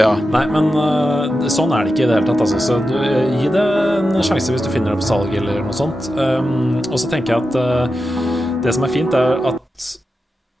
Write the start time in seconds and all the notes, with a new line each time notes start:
Already playing: E3 G#3 B3 E4
0.09 G#2 D#4
0.49 D#3 G#3 B3
0.89 B3
1.29 D#3 G#3 B3
1.48 C#4
1.71 D#4
2.11 D#3 G#3 B3
2.51 C#2 E4
2.92 E3 G#3 C#4 G#4
3.32 F#4
3.73 E3 G#3 C#4 E4
4.17 F#2 D#4
4.39 B3
4.59 E3 A3 C#4
5.03 B1 E4
5.48 F#3 B3
5.95 D#4
6.38 F#3 B3
6.83 F#4
7.05 E4
7.26 F#3 B3 D#4
7.49 C#4
7.71 E2 B3
8.17 E3 G#3 B3
8.63 F#4
9.06 E3 G#3 B3
9.47 E4